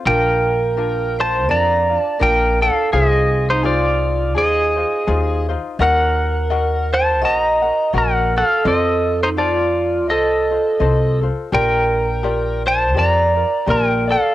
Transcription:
0.06 1.49 A#1 medium
0.06 0.76 D4 medium
0.06 0.77 F4 medium
0.06 0.76 A#4 medium
0.06 1.15 A#4 medium
0.06 1.20 G5 loud
0.77 1.48 D4 medium
0.77 1.50 F4 medium
0.77 1.47 A#4 medium
1.19 1.47 C5 medium
1.19 1.48 C5 medium
1.19 1.51 A5 medium
1.48 1.96 F2 loud
1.48 1.90 D4 medium
1.48 1.89 F4 medium
1.48 1.90 A#4 medium
1.48 2.17 D5 medium
1.48 2.18 D5 medium
1.48 1.98 A#5 loud
1.90 2.19 D4 soft
1.90 2.20 F4 soft
1.98 2.18 A5 loud
2.19 2.68 A#1 medium
2.19 2.62 D4 medium
2.19 2.61 F4 medium
2.19 2.61 A#4 medium
2.19 2.59 A#4 medium
2.19 2.60 A#4 medium
2.19 2.62 G5 medium
2.61 2.93 D4 soft
2.61 2.92 F4 soft
2.61 2.90 A4 medium
2.61 2.92 A4 medium
2.61 2.91 A4 medium
2.61 2.93 F5 medium
2.92 4.35 C2 medium
2.92 3.64 D#4 medium
2.92 3.63 F4 medium
2.92 3.45 G#4 medium
2.92 3.62 G#4 medium
2.92 3.45 G#4 medium
2.92 3.64 C5 medium
2.92 3.10 E5 medium
3.10 3.50 D#5 medium
3.49 3.63 D#4 medium
3.49 3.64 D#4 medium
3.49 3.65 C5 medium
3.63 4.35 D#4 medium
3.63 4.35 F4 medium
3.63 4.36 F4 medium
3.63 4.33 F4 medium
3.63 4.33 G#4 medium
3.63 4.36 C5 medium
3.63 4.39 D5 loud
4.35 4.82 D#2 medium
4.35 4.77 D#4 soft
4.35 4.77 F4 medium
4.35 4.77 G#4 medium
4.35 5.45 G#4 medium
4.35 5.46 G#4 medium
4.35 4.75 C5 medium
4.35 5.46 D#5 medium
4.77 5.06 D#4 soft
4.77 5.07 F4 soft
4.77 5.07 C5 soft
5.07 5.54 D#2 medium
5.07 5.49 D#4 medium
5.07 5.48 F4 medium
5.07 5.49 G#4 medium
5.07 5.48 C5 medium
5.49 5.80 D#4 medium
5.49 5.80 F4 medium
5.49 5.79 C5 medium
5.79 7.23 D#2 medium
5.79 6.50 F#4 medium
5.79 6.50 A#4 medium
5.79 6.89 A#4 medium
5.79 6.90 A#4 medium
5.79 6.50 D#5 medium
5.79 6.50 F#5 medium
5.79 6.94 F#5 medium
6.50 7.21 F#4 medium
6.50 7.21 A#4 medium
6.50 7.21 D#5 medium
6.50 7.22 F#5 medium
6.93 7.21 C5 medium
6.93 7.21 A5 loud
7.21 7.69 A#1 medium
7.21 7.63 F#4 medium
7.21 7.62 A#4 medium
7.21 7.63 D#5 medium
7.21 7.90 D#5 medium
7.21 7.92 D#5 medium
7.21 7.61 F#5 medium
7.21 7.36 A5 loud
7.36 7.98 A#5 loud
7.62 7.92 F#4 soft
7.62 7.93 A#4 soft
7.62 7.93 F#5 medium
7.93 8.40 A#1 medium
7.93 8.35 F#4 medium
7.93 8.36 A#4 medium
7.93 8.33 A#4 medium
7.93 8.35 D#5 medium
7.93 8.36 F#5 medium
7.98 8.35 A#4 medium
7.98 8.37 F#5 medium
8.36 8.65 F#4 soft
8.36 8.64 A4 medium
8.36 8.65 A4 medium
8.36 8.65 F5 loud
8.64 10.09 F2 loud
8.64 9.37 F4 medium
8.64 9.37 A4 medium
8.64 9.19 A4 medium
8.64 9.36 C5 medium
8.64 9.37 D#5 medium
8.64 9.23 D#5 medium
9.23 9.29 D#4 medium
9.23 9.31 D#4 medium
9.23 9.28 C5 medium
9.37 10.09 F4 medium
9.37 10.05 F4 medium
9.37 10.06 F4 medium
9.37 10.09 A4 medium
9.37 10.07 C5 medium
9.37 10.10 D5 medium
10.08 10.55 C2 medium
10.08 10.50 F4 medium
10.08 10.49 A4 medium
10.08 11.19 A4 medium
10.08 10.50 C5 medium
10.08 10.50 D#5 soft
10.08 11.19 D#5 medium
10.50 10.79 F4 soft
10.50 10.80 A4 soft
10.50 10.80 C5 soft
10.80 11.27 C2 medium
10.80 11.22 F4 medium
10.80 11.20 A4 medium
10.80 11.21 C5 medium
10.80 11.21 D#5 medium
11.21 11.52 F4 soft
11.21 11.52 A4 medium
11.21 11.52 C5 medium
11.52 12.96 A#1 medium
11.52 12.22 F4 medium
11.52 12.23 G4 medium
11.52 12.23 A#4 medium
11.52 12.62 A#4 medium
11.52 12.24 D5 medium
11.52 12.62 G5 loud
12.23 12.94 F4 medium
12.23 12.94 G4 medium
12.23 12.96 A#4 medium
12.23 12.96 D5 medium
12.66 12.94 C5 medium
12.66 12.98 A5 loud
12.95 13.42 F2 loud
12.95 13.36 F4 medium
12.95 13.36 G4 medium
12.95 13.35 A#4 medium
12.95 13.34 D5 medium
12.95 13.64 D5 medium
12.99 13.71 A#5 loud
13.35 13.66 F4 soft
13.35 13.66 A#4 soft
13.35 13.66 D5 soft
13.66 14.14 A#1 medium
13.66 14.08 F4 medium
13.66 14.08 G4 medium
13.66 14.08 A#4 medium
13.66 14.06 A#4 medium
13.66 14.07 A#4 medium
13.66 14.06 D5 medium
13.71 14.12 G5 medium
14.08 14.35 F4 soft
14.08 14.35 A4 medium
14.08 14.35 D5 medium
14.12 14.35 F5 loud

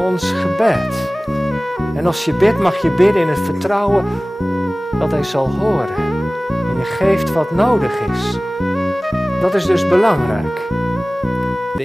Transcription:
0.00 0.21 A#4 medium
0.22 0.51 F#2 medium
0.22 0.36 B4 medium
0.34 0.65 C#5 medium
0.63 0.72 D#5 medium
0.73 1.04 B1 medium
0.73 0.91 D#5 medium
0.89 1.16 C#5 medium
1.15 1.27 D#5 medium
1.26 1.56 D2 medium
1.26 1.53 C#5 medium
1.51 1.79 B4 medium
1.77 2.08 D#2 medium
1.77 1.92 F#4 medium
2.04 2.31 A#4 medium
2.29 2.61 A#1 medium
2.29 2.57 B4 medium
2.56 2.83 C#5 medium
2.82 3.12 B1 medium
2.82 3.61 B4 medium
3.37 3.65 F#2 medium
3.87 4.17 B1 medium
3.87 4.05 F#4 medium
4.04 4.16 G#4 medium
4.14 4.41 A#4 medium
4.40 4.69 F#2 medium
4.40 4.69 B4 medium
4.68 4.95 A#4 medium
4.93 5.22 B1 loud
4.93 5.21 G#4 medium
5.19 5.43 F#4 medium
5.43 5.75 C#2 medium
5.43 5.97 F#4 medium
5.96 6.27 D#2 medium
5.96 6.13 G#4 loud
6.12 6.24 A#4 medium
6.22 6.52 B4 medium
6.50 6.79 A#1 medium
6.50 6.64 C#5 medium
6.63 6.74 B4 medium
6.75 7.04 A#4 medium
7.02 7.32 D#2 medium
7.02 7.30 C#5 loud
7.29 7.55 B4 medium
7.54 7.84 C#2 medium
7.54 7.82 A#4 medium
7.80 8.07 G#4 medium
8.08 8.37 B1 medium
8.08 8.24 F#4 medium
8.23 8.33 G#4 medium
8.33 8.61 A#4 medium
8.60 8.89 F#2 medium
8.60 8.76 B4 medium
8.75 9.01 C#5 loud
9.02 9.12 D#5 medium
9.12 9.41 B1 medium
9.12 9.30 D#5 medium
9.28 9.55 C#5 medium
9.53 9.67 D#5 medium
9.65 9.94 F#2 medium
9.65 9.94 C#5 loud
9.92 10.16 B4 medium
10.17 10.46 D#2 medium
10.17 10.31 F#4 medium
10.44 10.72 A#4 medium
10.71 10.99 A#1 medium
10.71 10.98 B4 medium
10.97 11.25 C#5 medium
11.23 11.52 B1 medium
11.23 11.78 B4 medium
11.75 11.78 F#2 medium

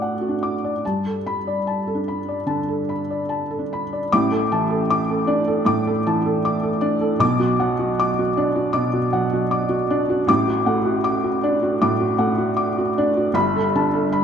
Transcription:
0.00 0.84 A3 medium
0.00 0.29 D4 medium
0.00 0.21 F#4 medium
0.00 0.64 D5 medium
0.00 0.02 F#5 medium
0.00 0.33 F#5 medium
0.00 0.43 D6 medium
0.21 0.53 F#4 soft
0.29 0.72 D4 soft
0.43 0.75 D6 medium
0.64 0.83 D5 soft
0.85 2.44 G2 medium
0.85 1.17 A5 medium
1.07 1.38 A4 medium
1.27 1.58 B5 medium
1.47 1.78 D5 medium
1.67 1.98 A5 medium
1.87 2.19 A4 medium
1.95 2.37 D4 soft
2.08 2.39 B5 medium
2.28 2.60 D5 medium
2.46 2.90 D3 medium
2.46 2.79 A5 medium
2.68 3.00 A4 soft
2.89 3.21 B5 medium
3.10 3.41 D5 soft
3.29 3.61 A5 medium
3.51 3.82 A4 soft
3.59 4.00 D4 soft
3.73 4.03 B5 medium
3.93 4.11 D5 medium
4.12 5.65 A1 medium
4.12 5.64 A2 medium
4.12 4.42 D6 medium
4.31 4.62 A4 medium
4.52 5.14 E3 medium
4.52 4.82 A5 medium
4.70 5.01 A4 medium
4.90 5.21 D6 medium
5.09 5.40 A4 medium
5.27 5.90 D4 medium
5.27 5.59 D5 medium
5.48 5.79 A4 medium
5.65 7.16 A2 medium
5.65 5.98 D6 medium
5.87 6.18 A4 medium
6.07 6.68 E3 medium
6.07 6.37 A5 medium
6.26 6.56 A4 medium
6.45 6.75 D6 medium
6.63 6.94 A4 medium
6.81 7.21 D4 medium
6.81 7.13 D5 medium
7.01 7.21 A4 medium
7.19 8.70 B1 medium
7.19 8.70 B2 medium
7.19 7.52 D6 loud
7.40 7.71 F#4 medium
7.60 8.22 F#3 medium
7.60 7.91 F#5 medium
7.79 8.10 F#4 medium
8.00 8.30 D6 medium
8.19 8.49 F#4 medium
8.37 8.98 D4 medium
8.37 8.68 D5 medium
8.56 8.86 F#4 medium
8.73 10.23 B2 medium
8.73 9.04 D6 medium
8.93 9.24 F#4 medium
9.13 9.74 F#3 medium
9.13 9.43 F#5 medium
9.33 9.63 F#4 medium
9.51 9.82 D6 medium
9.69 10.01 F#4 medium
9.90 10.29 D4 medium
9.90 10.21 D5 medium
10.10 10.29 F#4 medium
10.27 11.77 A1 medium
10.27 11.78 A2 medium
10.27 10.59 D6 medium
10.48 10.78 F#4 medium
10.66 11.28 A3 medium
10.66 10.97 F#5 medium
10.85 11.16 F#4 medium
11.04 11.36 D6 medium
11.24 11.55 F#4 medium
11.43 12.05 D4 medium
11.43 11.74 D5 medium
11.63 11.93 F#4 medium
11.82 13.31 A2 medium
11.82 12.12 D6 medium
12.00 12.31 F#4 medium
12.18 12.80 A3 medium
12.18 12.50 F#5 medium
12.38 12.69 F#4 medium
12.57 12.88 D6 medium
12.78 13.08 F#4 medium
12.98 13.36 D4 medium
12.98 13.28 D5 medium
13.17 13.35 F#4 medium
13.34 14.23 G1 medium
13.34 14.23 G2 medium
13.34 13.66 B5 loud
13.56 13.86 A4 medium
13.76 14.23 D3 medium
13.76 14.05 A5 medium
13.94 14.23 A4 medium
14.12 14.23 B5 medium

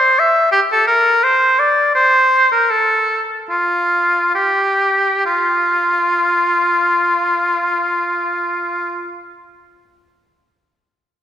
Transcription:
0.00 0.21 C5 medium
0.19 0.51 E5 medium
0.52 0.60 G4 medium
0.72 0.87 A4 medium
0.87 1.25 A#4 medium
1.23 1.60 C5 medium
1.59 1.94 D5 medium
1.95 2.49 C5 medium
2.52 2.72 A#4 medium
2.71 3.21 A4 medium
3.50 4.30 F4 medium
4.35 5.24 G4 medium
5.26 9.11 F4 medium

